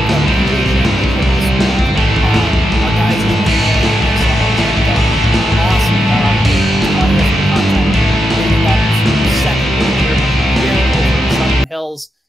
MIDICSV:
0, 0, Header, 1, 4, 480
1, 0, Start_track
1, 0, Key_signature, 0, "minor"
1, 0, Tempo, 373832
1, 600, Time_signature, 4, 2, 24, 8
1, 14946, End_track
2, 0, Start_track
2, 0, Title_t, "Distorted electric guitar"
2, 0, Program_c, 0, 30
2, 0, Note_on_c, 0, 45, 102
2, 0, Note_on_c, 0, 52, 102
2, 0, Note_on_c, 0, 57, 107
2, 323, Note_off_c, 0, 45, 0
2, 331, Note_on_c, 0, 48, 92
2, 342, Note_off_c, 0, 57, 0
2, 348, Note_off_c, 0, 52, 0
2, 354, Note_on_c, 0, 55, 95
2, 360, Note_on_c, 0, 60, 104
2, 2260, Note_off_c, 0, 48, 0
2, 2271, Note_off_c, 0, 55, 0
2, 2506, Note_on_c, 0, 45, 92
2, 2521, Note_on_c, 0, 52, 103
2, 2533, Note_off_c, 0, 60, 0
2, 2538, Note_on_c, 0, 57, 98
2, 4425, Note_off_c, 0, 45, 0
2, 4433, Note_off_c, 0, 52, 0
2, 4439, Note_on_c, 0, 45, 104
2, 4442, Note_off_c, 0, 57, 0
2, 4451, Note_on_c, 0, 52, 104
2, 4456, Note_on_c, 0, 57, 98
2, 4656, Note_off_c, 0, 45, 0
2, 4661, Note_on_c, 0, 45, 81
2, 4666, Note_off_c, 0, 52, 0
2, 4671, Note_on_c, 0, 52, 94
2, 4675, Note_off_c, 0, 57, 0
2, 4680, Note_on_c, 0, 57, 97
2, 4916, Note_off_c, 0, 45, 0
2, 4921, Note_on_c, 0, 45, 94
2, 4938, Note_off_c, 0, 52, 0
2, 4942, Note_off_c, 0, 57, 0
2, 4944, Note_on_c, 0, 52, 98
2, 4947, Note_on_c, 0, 57, 109
2, 5165, Note_off_c, 0, 45, 0
2, 5167, Note_off_c, 0, 52, 0
2, 5170, Note_on_c, 0, 45, 87
2, 5172, Note_on_c, 0, 52, 97
2, 5180, Note_off_c, 0, 57, 0
2, 5185, Note_on_c, 0, 57, 91
2, 5383, Note_off_c, 0, 45, 0
2, 5393, Note_off_c, 0, 52, 0
2, 5399, Note_on_c, 0, 45, 101
2, 5404, Note_off_c, 0, 57, 0
2, 5408, Note_on_c, 0, 52, 102
2, 5419, Note_on_c, 0, 57, 103
2, 5638, Note_off_c, 0, 45, 0
2, 5647, Note_off_c, 0, 57, 0
2, 5651, Note_off_c, 0, 52, 0
2, 5653, Note_on_c, 0, 45, 93
2, 5662, Note_on_c, 0, 57, 95
2, 5667, Note_on_c, 0, 52, 82
2, 5861, Note_off_c, 0, 45, 0
2, 5868, Note_off_c, 0, 52, 0
2, 5868, Note_off_c, 0, 57, 0
2, 5876, Note_on_c, 0, 45, 104
2, 5883, Note_on_c, 0, 52, 101
2, 5883, Note_on_c, 0, 57, 114
2, 6081, Note_off_c, 0, 45, 0
2, 6087, Note_off_c, 0, 52, 0
2, 6096, Note_on_c, 0, 45, 83
2, 6097, Note_off_c, 0, 57, 0
2, 6102, Note_on_c, 0, 52, 89
2, 6112, Note_on_c, 0, 57, 94
2, 6341, Note_off_c, 0, 45, 0
2, 6350, Note_off_c, 0, 52, 0
2, 6355, Note_off_c, 0, 57, 0
2, 6357, Note_on_c, 0, 45, 93
2, 6365, Note_on_c, 0, 52, 102
2, 6371, Note_on_c, 0, 57, 126
2, 6565, Note_off_c, 0, 45, 0
2, 6568, Note_off_c, 0, 52, 0
2, 6572, Note_off_c, 0, 57, 0
2, 6580, Note_on_c, 0, 45, 89
2, 6583, Note_on_c, 0, 52, 91
2, 6587, Note_on_c, 0, 57, 90
2, 6815, Note_off_c, 0, 45, 0
2, 6819, Note_off_c, 0, 52, 0
2, 6819, Note_off_c, 0, 57, 0
2, 6830, Note_on_c, 0, 45, 105
2, 6834, Note_on_c, 0, 52, 107
2, 6834, Note_on_c, 0, 57, 121
2, 7067, Note_off_c, 0, 45, 0
2, 7067, Note_off_c, 0, 57, 0
2, 7070, Note_off_c, 0, 52, 0
2, 7082, Note_on_c, 0, 57, 106
2, 7083, Note_on_c, 0, 45, 96
2, 7086, Note_on_c, 0, 52, 94
2, 7299, Note_off_c, 0, 52, 0
2, 7300, Note_off_c, 0, 45, 0
2, 7306, Note_off_c, 0, 57, 0
2, 7314, Note_on_c, 0, 52, 104
2, 7316, Note_on_c, 0, 45, 108
2, 7321, Note_on_c, 0, 57, 107
2, 7522, Note_off_c, 0, 45, 0
2, 7536, Note_off_c, 0, 52, 0
2, 7537, Note_on_c, 0, 45, 90
2, 7539, Note_off_c, 0, 57, 0
2, 7551, Note_on_c, 0, 52, 93
2, 7554, Note_on_c, 0, 57, 92
2, 7769, Note_off_c, 0, 45, 0
2, 7775, Note_off_c, 0, 57, 0
2, 7779, Note_off_c, 0, 52, 0
2, 7784, Note_on_c, 0, 45, 95
2, 7791, Note_on_c, 0, 57, 96
2, 7794, Note_on_c, 0, 52, 107
2, 8019, Note_off_c, 0, 45, 0
2, 8032, Note_off_c, 0, 52, 0
2, 8035, Note_on_c, 0, 45, 89
2, 8039, Note_off_c, 0, 57, 0
2, 8048, Note_on_c, 0, 52, 94
2, 8055, Note_on_c, 0, 57, 88
2, 8265, Note_off_c, 0, 45, 0
2, 8272, Note_off_c, 0, 52, 0
2, 8272, Note_on_c, 0, 43, 96
2, 8275, Note_off_c, 0, 57, 0
2, 8295, Note_on_c, 0, 50, 94
2, 8305, Note_on_c, 0, 55, 98
2, 9207, Note_off_c, 0, 43, 0
2, 9214, Note_off_c, 0, 50, 0
2, 9222, Note_on_c, 0, 43, 83
2, 9229, Note_on_c, 0, 50, 80
2, 9234, Note_off_c, 0, 55, 0
2, 9250, Note_on_c, 0, 55, 78
2, 10170, Note_off_c, 0, 50, 0
2, 10175, Note_on_c, 0, 45, 101
2, 10178, Note_off_c, 0, 43, 0
2, 10189, Note_off_c, 0, 55, 0
2, 10194, Note_on_c, 0, 52, 91
2, 10200, Note_on_c, 0, 57, 104
2, 11107, Note_off_c, 0, 45, 0
2, 11123, Note_on_c, 0, 45, 84
2, 11135, Note_off_c, 0, 52, 0
2, 11140, Note_on_c, 0, 52, 83
2, 11142, Note_off_c, 0, 57, 0
2, 11157, Note_on_c, 0, 57, 89
2, 11848, Note_off_c, 0, 45, 0
2, 11865, Note_off_c, 0, 57, 0
2, 11867, Note_on_c, 0, 48, 92
2, 11884, Note_off_c, 0, 52, 0
2, 11889, Note_on_c, 0, 55, 100
2, 11903, Note_on_c, 0, 60, 94
2, 12805, Note_off_c, 0, 60, 0
2, 12810, Note_on_c, 0, 60, 90
2, 12822, Note_off_c, 0, 55, 0
2, 12828, Note_on_c, 0, 55, 93
2, 12842, Note_off_c, 0, 48, 0
2, 12847, Note_on_c, 0, 48, 83
2, 13770, Note_off_c, 0, 48, 0
2, 13770, Note_off_c, 0, 60, 0
2, 13785, Note_on_c, 0, 48, 84
2, 13795, Note_off_c, 0, 55, 0
2, 13800, Note_on_c, 0, 55, 105
2, 13806, Note_on_c, 0, 60, 101
2, 14723, Note_off_c, 0, 60, 0
2, 14736, Note_off_c, 0, 48, 0
2, 14738, Note_on_c, 0, 60, 101
2, 14748, Note_off_c, 0, 55, 0
2, 14753, Note_on_c, 0, 55, 84
2, 14771, Note_on_c, 0, 48, 75
2, 14946, Note_off_c, 0, 48, 0
2, 14946, Note_off_c, 0, 55, 0
2, 14946, Note_off_c, 0, 60, 0
2, 14946, End_track
3, 0, Start_track
3, 0, Title_t, "Picked electric bass"
3, 0, Program_c, 1, 34
3, 121, Note_on_c, 1, 38, 88
3, 355, Note_on_c, 1, 36, 88
3, 374, Note_off_c, 1, 38, 0
3, 535, Note_off_c, 1, 36, 0
3, 589, Note_on_c, 1, 36, 103
3, 772, Note_off_c, 1, 36, 0
3, 845, Note_on_c, 1, 36, 81
3, 1022, Note_off_c, 1, 36, 0
3, 1078, Note_on_c, 1, 43, 100
3, 1438, Note_off_c, 1, 43, 0
3, 1570, Note_on_c, 1, 36, 98
3, 1747, Note_off_c, 1, 36, 0
3, 1809, Note_on_c, 1, 36, 93
3, 1986, Note_off_c, 1, 36, 0
3, 2043, Note_on_c, 1, 36, 95
3, 2223, Note_off_c, 1, 36, 0
3, 2296, Note_on_c, 1, 31, 93
3, 2472, Note_off_c, 1, 31, 0
3, 2537, Note_on_c, 1, 33, 100
3, 2712, Note_off_c, 1, 33, 0
3, 2776, Note_on_c, 1, 33, 91
3, 2952, Note_off_c, 1, 33, 0
3, 3021, Note_on_c, 1, 40, 93
3, 3373, Note_off_c, 1, 40, 0
3, 3497, Note_on_c, 1, 33, 97
3, 3673, Note_off_c, 1, 33, 0
3, 3731, Note_on_c, 1, 33, 86
3, 3909, Note_off_c, 1, 33, 0
3, 3987, Note_on_c, 1, 33, 95
3, 4159, Note_off_c, 1, 33, 0
3, 4221, Note_on_c, 1, 31, 89
3, 4396, Note_off_c, 1, 31, 0
3, 4447, Note_on_c, 1, 33, 95
3, 4614, Note_off_c, 1, 33, 0
3, 4693, Note_on_c, 1, 33, 82
3, 4858, Note_off_c, 1, 33, 0
3, 4918, Note_on_c, 1, 33, 98
3, 5088, Note_off_c, 1, 33, 0
3, 5171, Note_on_c, 1, 33, 93
3, 5337, Note_off_c, 1, 33, 0
3, 5410, Note_on_c, 1, 33, 97
3, 5576, Note_off_c, 1, 33, 0
3, 5643, Note_on_c, 1, 33, 86
3, 5811, Note_off_c, 1, 33, 0
3, 5878, Note_on_c, 1, 33, 95
3, 6047, Note_off_c, 1, 33, 0
3, 6125, Note_on_c, 1, 33, 88
3, 6292, Note_off_c, 1, 33, 0
3, 6371, Note_on_c, 1, 33, 100
3, 6536, Note_off_c, 1, 33, 0
3, 6609, Note_on_c, 1, 33, 86
3, 6774, Note_off_c, 1, 33, 0
3, 6841, Note_on_c, 1, 33, 104
3, 7009, Note_off_c, 1, 33, 0
3, 7087, Note_on_c, 1, 33, 99
3, 7253, Note_off_c, 1, 33, 0
3, 7323, Note_on_c, 1, 33, 98
3, 7490, Note_off_c, 1, 33, 0
3, 7543, Note_on_c, 1, 33, 86
3, 7717, Note_off_c, 1, 33, 0
3, 7793, Note_on_c, 1, 33, 98
3, 7963, Note_off_c, 1, 33, 0
3, 8034, Note_on_c, 1, 33, 86
3, 8203, Note_off_c, 1, 33, 0
3, 8279, Note_on_c, 1, 31, 94
3, 8495, Note_off_c, 1, 31, 0
3, 8515, Note_on_c, 1, 31, 88
3, 8733, Note_off_c, 1, 31, 0
3, 8765, Note_on_c, 1, 31, 98
3, 8978, Note_off_c, 1, 31, 0
3, 9000, Note_on_c, 1, 31, 92
3, 9215, Note_off_c, 1, 31, 0
3, 9237, Note_on_c, 1, 31, 98
3, 9453, Note_off_c, 1, 31, 0
3, 9470, Note_on_c, 1, 31, 80
3, 9689, Note_off_c, 1, 31, 0
3, 9727, Note_on_c, 1, 43, 93
3, 9939, Note_off_c, 1, 43, 0
3, 9954, Note_on_c, 1, 32, 94
3, 10172, Note_off_c, 1, 32, 0
3, 10199, Note_on_c, 1, 33, 102
3, 10414, Note_off_c, 1, 33, 0
3, 10431, Note_on_c, 1, 33, 86
3, 10650, Note_off_c, 1, 33, 0
3, 10688, Note_on_c, 1, 33, 99
3, 10899, Note_off_c, 1, 33, 0
3, 10911, Note_on_c, 1, 33, 89
3, 11129, Note_off_c, 1, 33, 0
3, 11145, Note_on_c, 1, 33, 104
3, 11366, Note_off_c, 1, 33, 0
3, 11392, Note_on_c, 1, 33, 85
3, 11610, Note_off_c, 1, 33, 0
3, 11644, Note_on_c, 1, 38, 90
3, 11857, Note_off_c, 1, 38, 0
3, 11878, Note_on_c, 1, 36, 88
3, 12093, Note_off_c, 1, 36, 0
3, 12121, Note_on_c, 1, 36, 103
3, 12335, Note_off_c, 1, 36, 0
3, 12364, Note_on_c, 1, 36, 92
3, 12576, Note_off_c, 1, 36, 0
3, 12599, Note_on_c, 1, 36, 106
3, 12813, Note_off_c, 1, 36, 0
3, 12839, Note_on_c, 1, 36, 95
3, 13053, Note_off_c, 1, 36, 0
3, 13079, Note_on_c, 1, 36, 99
3, 13293, Note_off_c, 1, 36, 0
3, 13316, Note_on_c, 1, 36, 80
3, 13531, Note_off_c, 1, 36, 0
3, 13557, Note_on_c, 1, 48, 92
3, 13771, Note_off_c, 1, 48, 0
3, 13798, Note_on_c, 1, 36, 84
3, 14011, Note_off_c, 1, 36, 0
3, 14041, Note_on_c, 1, 36, 97
3, 14253, Note_off_c, 1, 36, 0
3, 14280, Note_on_c, 1, 36, 88
3, 14492, Note_off_c, 1, 36, 0
3, 14512, Note_on_c, 1, 36, 102
3, 14727, Note_off_c, 1, 36, 0
3, 14761, Note_on_c, 1, 36, 88
3, 14946, Note_off_c, 1, 36, 0
3, 14946, End_track
4, 0, Start_track
4, 0, Title_t, "Drums"
4, 117, Note_on_c, 9, 38, 125
4, 117, Note_on_c, 9, 49, 67
4, 245, Note_off_c, 9, 38, 0
4, 245, Note_off_c, 9, 49, 0
4, 361, Note_on_c, 9, 36, 100
4, 489, Note_off_c, 9, 36, 0
4, 608, Note_on_c, 9, 49, 66
4, 736, Note_off_c, 9, 49, 0
4, 846, Note_on_c, 9, 36, 85
4, 975, Note_off_c, 9, 36, 0
4, 1088, Note_on_c, 9, 38, 123
4, 1088, Note_on_c, 9, 49, 67
4, 1216, Note_off_c, 9, 38, 0
4, 1216, Note_off_c, 9, 49, 0
4, 1331, Note_on_c, 9, 36, 91
4, 1460, Note_off_c, 9, 36, 0
4, 1569, Note_on_c, 9, 49, 66
4, 1574, Note_on_c, 9, 36, 100
4, 1698, Note_off_c, 9, 49, 0
4, 1702, Note_off_c, 9, 36, 0
4, 2060, Note_on_c, 9, 38, 124
4, 2060, Note_on_c, 9, 49, 71
4, 2188, Note_off_c, 9, 38, 0
4, 2188, Note_off_c, 9, 49, 0
4, 2296, Note_on_c, 9, 36, 90
4, 2424, Note_off_c, 9, 36, 0
4, 2536, Note_on_c, 9, 36, 113
4, 2538, Note_on_c, 9, 49, 66
4, 2664, Note_off_c, 9, 36, 0
4, 2666, Note_off_c, 9, 49, 0
4, 2776, Note_on_c, 9, 36, 91
4, 2905, Note_off_c, 9, 36, 0
4, 3007, Note_on_c, 9, 38, 107
4, 3007, Note_on_c, 9, 49, 61
4, 3135, Note_off_c, 9, 38, 0
4, 3135, Note_off_c, 9, 49, 0
4, 3253, Note_on_c, 9, 36, 94
4, 3382, Note_off_c, 9, 36, 0
4, 3488, Note_on_c, 9, 38, 64
4, 3493, Note_on_c, 9, 36, 108
4, 3616, Note_off_c, 9, 38, 0
4, 3621, Note_off_c, 9, 36, 0
4, 3972, Note_on_c, 9, 38, 98
4, 4100, Note_off_c, 9, 38, 0
4, 4205, Note_on_c, 9, 38, 88
4, 4334, Note_off_c, 9, 38, 0
4, 4443, Note_on_c, 9, 57, 127
4, 4449, Note_on_c, 9, 36, 114
4, 4571, Note_off_c, 9, 57, 0
4, 4578, Note_off_c, 9, 36, 0
4, 4808, Note_on_c, 9, 36, 89
4, 4917, Note_on_c, 9, 38, 118
4, 4917, Note_on_c, 9, 46, 67
4, 4936, Note_off_c, 9, 36, 0
4, 5046, Note_off_c, 9, 38, 0
4, 5046, Note_off_c, 9, 46, 0
4, 5165, Note_on_c, 9, 36, 96
4, 5294, Note_off_c, 9, 36, 0
4, 5397, Note_on_c, 9, 46, 67
4, 5404, Note_on_c, 9, 36, 117
4, 5526, Note_off_c, 9, 46, 0
4, 5533, Note_off_c, 9, 36, 0
4, 5879, Note_on_c, 9, 38, 127
4, 5879, Note_on_c, 9, 46, 74
4, 6007, Note_off_c, 9, 38, 0
4, 6007, Note_off_c, 9, 46, 0
4, 6128, Note_on_c, 9, 36, 84
4, 6257, Note_off_c, 9, 36, 0
4, 6370, Note_on_c, 9, 36, 118
4, 6376, Note_on_c, 9, 46, 65
4, 6499, Note_off_c, 9, 36, 0
4, 6505, Note_off_c, 9, 46, 0
4, 6732, Note_on_c, 9, 36, 85
4, 6854, Note_on_c, 9, 38, 117
4, 6854, Note_on_c, 9, 46, 62
4, 6860, Note_off_c, 9, 36, 0
4, 6982, Note_off_c, 9, 38, 0
4, 6982, Note_off_c, 9, 46, 0
4, 7090, Note_on_c, 9, 36, 94
4, 7219, Note_off_c, 9, 36, 0
4, 7325, Note_on_c, 9, 38, 71
4, 7326, Note_on_c, 9, 36, 116
4, 7453, Note_off_c, 9, 38, 0
4, 7454, Note_off_c, 9, 36, 0
4, 7561, Note_on_c, 9, 48, 73
4, 7689, Note_off_c, 9, 48, 0
4, 7804, Note_on_c, 9, 45, 113
4, 7932, Note_off_c, 9, 45, 0
4, 8037, Note_on_c, 9, 43, 99
4, 8165, Note_off_c, 9, 43, 0
4, 8282, Note_on_c, 9, 36, 124
4, 8282, Note_on_c, 9, 49, 69
4, 8282, Note_on_c, 9, 57, 124
4, 8410, Note_off_c, 9, 36, 0
4, 8411, Note_off_c, 9, 49, 0
4, 8411, Note_off_c, 9, 57, 0
4, 8756, Note_on_c, 9, 38, 113
4, 8756, Note_on_c, 9, 49, 67
4, 8885, Note_off_c, 9, 38, 0
4, 8885, Note_off_c, 9, 49, 0
4, 8999, Note_on_c, 9, 36, 92
4, 9127, Note_off_c, 9, 36, 0
4, 9229, Note_on_c, 9, 49, 65
4, 9236, Note_on_c, 9, 36, 111
4, 9358, Note_off_c, 9, 49, 0
4, 9364, Note_off_c, 9, 36, 0
4, 9708, Note_on_c, 9, 38, 121
4, 9708, Note_on_c, 9, 49, 68
4, 9837, Note_off_c, 9, 38, 0
4, 9837, Note_off_c, 9, 49, 0
4, 9952, Note_on_c, 9, 36, 87
4, 10080, Note_off_c, 9, 36, 0
4, 10189, Note_on_c, 9, 49, 70
4, 10194, Note_on_c, 9, 36, 117
4, 10318, Note_off_c, 9, 49, 0
4, 10322, Note_off_c, 9, 36, 0
4, 10662, Note_on_c, 9, 38, 125
4, 10662, Note_on_c, 9, 49, 62
4, 10791, Note_off_c, 9, 38, 0
4, 10791, Note_off_c, 9, 49, 0
4, 10912, Note_on_c, 9, 36, 90
4, 11041, Note_off_c, 9, 36, 0
4, 11146, Note_on_c, 9, 49, 57
4, 11151, Note_on_c, 9, 36, 112
4, 11274, Note_off_c, 9, 49, 0
4, 11279, Note_off_c, 9, 36, 0
4, 11629, Note_on_c, 9, 38, 121
4, 11629, Note_on_c, 9, 49, 69
4, 11757, Note_off_c, 9, 38, 0
4, 11757, Note_off_c, 9, 49, 0
4, 11873, Note_on_c, 9, 36, 107
4, 12002, Note_off_c, 9, 36, 0
4, 12111, Note_on_c, 9, 49, 72
4, 12239, Note_off_c, 9, 49, 0
4, 12590, Note_on_c, 9, 38, 119
4, 12590, Note_on_c, 9, 49, 73
4, 12719, Note_off_c, 9, 38, 0
4, 12719, Note_off_c, 9, 49, 0
4, 12836, Note_on_c, 9, 36, 97
4, 12965, Note_off_c, 9, 36, 0
4, 13070, Note_on_c, 9, 49, 69
4, 13076, Note_on_c, 9, 36, 107
4, 13199, Note_off_c, 9, 49, 0
4, 13205, Note_off_c, 9, 36, 0
4, 13562, Note_on_c, 9, 38, 126
4, 13562, Note_on_c, 9, 49, 70
4, 13691, Note_off_c, 9, 38, 0
4, 13691, Note_off_c, 9, 49, 0
4, 13798, Note_on_c, 9, 36, 90
4, 13927, Note_off_c, 9, 36, 0
4, 14040, Note_on_c, 9, 36, 119
4, 14042, Note_on_c, 9, 49, 69
4, 14168, Note_off_c, 9, 36, 0
4, 14170, Note_off_c, 9, 49, 0
4, 14518, Note_on_c, 9, 38, 115
4, 14518, Note_on_c, 9, 49, 66
4, 14646, Note_off_c, 9, 38, 0
4, 14646, Note_off_c, 9, 49, 0
4, 14763, Note_on_c, 9, 36, 97
4, 14892, Note_off_c, 9, 36, 0
4, 14946, End_track
0, 0, End_of_file